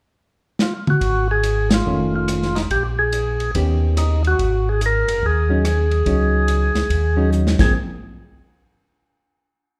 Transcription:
0.59 F4, snare
0.87 F#4, mid tom
1.01 G#1, kick, ride
1.31 G#4
1.43 hi-hat pedal, ride
1.71 F4, snare, ride
1.86 F1 D#3 A3 C#4
2.16 F4
2.28 cross-stick, hi-hat pedal, ride
2.43 snare
2.55 D#4, snare, ride
2.70 A#1 G4, kick, ride
2.99 G#4
3.13 hi-hat pedal, ride
3.40 ride
3.55 D#2 D#3 B3 C#4 G4, kick, ride
3.97 D#4, cross-stick, hi-hat pedal, ride
4.24 F#4, ride
4.39 G#1, kick, ride
4.69 G#4
4.81 hi-hat pedal, ride
4.86 A#4
5.08 F#1, ride
5.23 D#2 G#4, kick
5.49 F#3 C#4 D#4
5.65 cross-stick, hi-hat pedal, ride
5.91 ride
6.06 C#2 F#3 C#4 D#4, kick, ride
6.48 hi-hat pedal, ride
6.75 C#2, snare, ride
6.90 D#2, kick, ride
7.16 F#3 C#4 D#4
7.32 hi-hat pedal
7.47 snare
7.59 G#1 F3 A#3 C4 G#4, kick, snare, crash

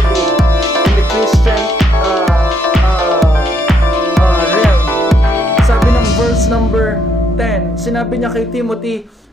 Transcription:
Already playing: D5 F5 A5 C6 D6 A6
0.04 E4 F4 C5 D5
0.15 D5 E5 C6 D6 E6, open hi-hat
0.28 closed hi-hat
0.39 E4 F4 C5 D5, kick, closed hi-hat
0.63 open hi-hat
0.75 E4 F4 C5 D5, closed hi-hat
0.86 kick, clap, closed hi-hat
1.10 E4 G4 A4 B4, open hi-hat
1.22 closed hi-hat
1.33 A4 G5 C#6, kick, closed hi-hat
1.46 E4 G4 A4 G5, clap
1.57 open hi-hat
1.70 closed hi-hat
1.81 kick, clap, closed hi-hat
1.93 E4 G4 A4 C#5
2.04 open hi-hat
2.17 closed hi-hat
2.28 E4 F4 C5 D5 C6 D6 E6, kick, closed hi-hat
2.46 D5
2.51 open hi-hat
2.64 E4 F4 C5 D5, closed hi-hat
2.71 C6
2.75 kick, clap, closed hi-hat
2.99 F4 A4 C5 D5, open hi-hat
3.11 closed hi-hat
3.22 F5 D6 A6, kick, closed hi-hat
3.35 F4 A4 C5 G5
3.46 open hi-hat
3.59 closed hi-hat
3.69 kick, clap, closed hi-hat
3.82 E4 F4 C5 D5
3.93 D5 E5 C6 D6 E6, open hi-hat
4.06 closed hi-hat
4.17 E4 F4 C5 D5, kick, closed hi-hat
4.40 open hi-hat
4.53 E4 F4 C5 D5, closed hi-hat
4.64 kick, clap, closed hi-hat
4.88 E4 G4 A4 B4, open hi-hat
5.00 closed hi-hat
5.11 A4 G5 C#6, kick, closed hi-hat
5.24 E4 G4 A4 G5, clap
5.35 open hi-hat
5.48 closed hi-hat
5.58 kick, clap
5.71 E4 G4 A4 C#5
5.82 D2 E4 F4 C5 D5 C6 E6 F6, kick, crash, impact
5.90 D5
6.21 E5
6.27 C6

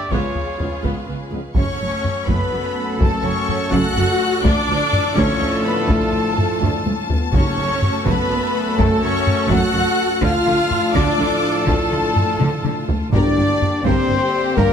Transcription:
Already playing: G3 D5 G5
0.10 C#2 G#3 B3 C#4 F4 G#4 B4 C#5 F5, taiko
0.35 taiko low
0.57 C#3 F3 G#3 B3, taiko low
0.83 C#2 B3, taiko
1.07 C#2 B3
1.31 C#2 C#3 F3 G#3 B3
1.54 F#1 F#2 F#3 A3 C#4 A4 C#5 F#5 C#6, taiko
1.58 C#4
1.80 F#1 F#2
2.04 taiko low-mid
2.27 F#1 F#2 B3 B4 B5, taiko
2.52 F#1 F#2
2.98 F#1 F#2 A3 A4 A5, taiko
3.23 F#1 F#2 C#4 C#5 C#6
3.49 taiko low-mid
3.70 F#1 F#2 F#4 F#5 F#6, taiko
3.95 F#1 F#2
4.42 D2 A2 D3 F3 D4 F4 A4 D5 A5 D6, taiko
4.46 A3
4.68 D2
4.93 taiko low-mid
5.16 D2 C#4 C#5 C#6, taiko
5.39 D2
5.63 B3 B4 B5
5.88 D2 A3 A4 A5, taiko
6.12 D2
6.38 taiko low-mid
6.60 D2 D4, taiko low-mid
6.84 D2 C#4, taiko high
7.10 B3, taiko low
7.32 F#1 F#2 F#3 A3 C#4 F#4 A4 C#5, taiko
7.36 C#6
7.57 F#1 F#2
7.82 taiko low-mid
8.05 F#1 F#2 B3 B4 B5, taiko
8.30 F#1 F#2
8.77 F#1 F#2 A3 A4 A5, taiko
9.00 F#1 F#2 C#4 C#5
9.05 C#6
9.27 taiko low-mid
9.49 F#1 F#2 F#4 F#5 F#6, taiko
9.73 F#1 F#2
10.21 D2 A2 D3 F3 A3 D4 F4 A4 F5 A5 F6, taiko
10.45 D2 D3
10.71 taiko low-mid
10.94 D2 D3 D4 D5 D6, taiko
11.18 D2 D3
11.66 D2 D3 A3 A4 A5, taiko
11.91 D2 D3
12.16 taiko low-mid
12.39 D2 D3, taiko mid
12.62 D2 D3, taiko mid
12.89 taiko low
13.11 G1 G2 D3 A#3 D4 G4 A#4 D5 G5, taiko
13.15 A#3
13.36 G1 G2 A#4
13.62 taiko low-mid
13.83 G1 G2 C4 G4 A#4 C5, taiko
14.09 G1 G2 A#4
14.56 G1 G2 A#3 A#4, taiko

